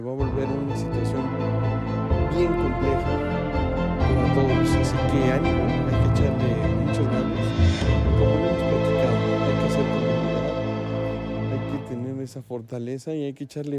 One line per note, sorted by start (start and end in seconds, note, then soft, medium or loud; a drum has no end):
0.19 0.62 A1 medium
0.19 0.62 A1 soft
0.19 2.12 A1 medium
0.19 0.34 A2 medium
0.19 2.07 E3 soft
0.19 3.97 A3 medium
0.19 0.88 A3 medium
0.19 2.07 A3 soft
0.19 0.88 A3 medium
0.19 0.27 A4 soft
0.19 3.97 A4 medium
0.19 0.28 B4 soft
0.19 2.07 B4 medium
0.19 2.07 E5 medium
0.19 0.27 A5 soft
0.19 taiko medium
0.43 0.58 A3 medium
0.43 0.52 A4 soft
0.43 0.52 B4 soft
0.43 0.51 A5 soft
0.66 1.09 A1 soft
0.66 0.82 A2 medium
0.66 0.76 A4 soft
0.66 0.76 B4 soft
0.66 0.77 A5 soft
0.91 1.06 A2 medium
0.91 1.15 B3 medium
0.91 1.16 B3 soft
0.91 1.00 A4 soft
0.91 1.02 B4 soft
0.91 1.00 A5 soft
0.91 taiko soft
1.15 1.57 A1 soft
1.15 1.57 A1 medium
1.15 1.30 A2 soft
1.15 2.11 C4 medium
1.15 2.09 C4 medium
1.15 1.23 A4 soft
1.15 1.25 B4 soft
1.15 1.24 A5 soft
1.39 1.54 A3 soft
1.39 1.47 A4 soft
1.39 1.47 B4 soft
1.39 1.47 A5 soft
1.62 2.05 A1 medium
1.62 2.05 A1 soft
1.62 1.78 A2 medium
1.62 1.72 A4 soft
1.62 1.71 B4 soft
1.62 1.72 A5 soft
1.86 2.01 A3 medium
1.86 1.96 A4 soft
1.86 1.95 B4 soft
1.86 1.95 A5 soft
2.09 2.52 F1 medium
2.09 4.02 F1 medium
2.09 2.25 F2 medium
2.09 7.82 C3 medium
2.09 3.98 F3 medium
2.09 3.97 A3 soft
2.09 3.06 F4 medium
2.09 2.18 A4 soft
2.09 2.17 C5 soft
2.09 4.02 F5 medium
2.09 2.20 A5 soft
2.09 taiko medium
2.34 2.49 F3 medium
2.34 2.42 A4 soft
2.34 2.43 C5 soft
2.34 2.42 A5 soft
2.57 3.00 F1 medium
2.57 2.72 F2 medium
2.57 2.67 A4 soft
2.57 2.66 C5 soft
2.57 2.65 A5 soft
2.81 2.96 F2 medium
2.81 2.89 A4 soft
2.81 2.91 C5 soft
2.81 2.89 A5 soft
2.81 taiko medium
3.05 3.48 F1 medium
3.05 3.20 F2 medium
3.05 3.53 D4 medium
3.05 3.13 A4 medium
3.05 3.15 C5 soft
3.05 3.13 A5 medium
3.29 3.44 F3 medium
3.29 3.37 A4 medium
3.29 3.40 C5 medium
3.29 3.37 A5 medium
3.53 3.95 F1 medium
3.53 3.96 F1 medium
3.53 3.68 F2 medium
3.53 4.01 C4 medium
3.53 3.61 A4 medium
3.53 3.62 C5 medium
3.53 3.61 A5 medium
3.53 taiko medium
3.76 3.92 F3 medium
3.76 3.86 A4 medium
3.76 3.85 C5 medium
3.76 3.84 A5 medium
4.00 5.94 E1 medium
4.00 4.43 E1 medium
4.00 4.15 E2 medium
4.00 7.58 C3 medium
4.00 7.58 E3 medium
4.00 7.81 E3 medium
4.00 4.49 G4 medium
4.00 5.92 G4 medium
4.00 4.49 G4 medium
4.00 4.09 C5 medium
4.00 4.08 E5 medium
4.00 7.80 E5 medium
4.00 4.08 G5 medium
4.00 taiko loud
4.24 4.39 E3 medium
4.24 4.33 C5 medium
4.24 4.32 E5 medium
4.24 4.32 G5 medium
4.48 4.91 E1 medium
4.48 4.63 E2 medium
4.48 4.84 E4 medium
4.48 4.57 C5 medium
4.48 4.56 E5 medium
4.48 4.56 G5 medium
4.71 4.87 E2 medium
4.71 4.80 C5 medium
4.71 4.80 E5 medium
4.71 4.79 G5 medium
4.71 taiko medium
4.84 4.96 D4 medium
4.96 5.38 E1 medium
4.96 5.39 E1 medium
4.96 5.11 E2 medium
4.96 5.43 C4 medium
4.96 5.44 C4 medium
4.96 5.04 C5 medium
4.96 5.05 E5 medium
4.96 5.04 G5 medium
5.19 5.35 E3 medium
5.19 5.28 C5 medium
5.19 5.28 E5 medium
5.19 5.27 G5 medium
5.43 5.86 E1 medium
5.43 5.58 E2 medium
5.43 5.91 B3 medium
5.43 5.92 B3 medium
5.43 5.52 C5 medium
5.43 5.53 E5 medium
5.43 5.51 G5 medium
5.43 taiko medium
5.67 5.82 E3 medium
5.67 5.76 C5 medium
5.67 5.75 E5 medium
5.67 5.76 G5 medium
5.91 6.26 A1 medium
5.91 6.34 A1 medium
5.91 7.82 A1 medium
5.91 6.06 A2 medium
5.91 7.34 A3 medium
5.91 7.32 A3 medium
5.91 7.80 E4 medium
5.91 6.00 C5 medium
5.91 5.99 E5 medium
5.91 6.00 E5 medium
5.91 taiko medium
5.91 reverse cymbal medium
6.14 6.29 A3 medium
6.14 6.23 C5 medium
6.14 6.22 E5 medium
6.14 6.25 E5 soft
6.14 taiko low medium
6.39 6.81 A1 medium
6.39 6.53 A2 medium
6.39 6.47 C5 medium
6.39 6.47 E5 soft
6.62 6.77 A2 medium
6.62 6.71 C5 soft
6.62 6.71 E5 soft
6.62 taiko medium
6.86 7.29 A1 medium
6.86 7.01 A2 medium
6.86 6.95 C5 medium
6.86 6.94 E5 soft
6.86 6.96 E5 medium
7.10 7.25 A3 medium
7.10 7.19 C5 soft
7.10 7.19 E5 soft
7.10 taiko high medium
7.34 7.76 A1 medium
7.34 7.77 A1 medium
7.34 7.49 A2 medium
7.34 7.43 C5 soft
7.34 7.43 E5 medium
7.34 7.44 E5 medium
7.34 taiko high medium
7.58 7.73 A3 medium
7.58 7.67 C5 soft
7.58 7.67 E5 soft
7.58 7.69 E5 medium
7.58 taiko low medium
7.81 7.96 A1 medium
7.81 11.49 E3 medium
7.81 7.97 A3 medium
7.81 11.48 C4 medium
7.81 11.49 C4 medium
7.81 11.48 E4 medium
7.81 7.96 A4 medium
7.81 7.98 C5 medium
7.81 11.48 E5 medium
7.81 7.97 E5 medium
7.81 taiko loud
7.81 impact medium
8.05 11.73 A1 medium
8.05 11.74 A1 medium
8.05 11.74 A3 medium
8.05 11.73 A4 medium
8.05 11.73 C5 medium
8.05 11.73 E5 medium
8.05 taiko loud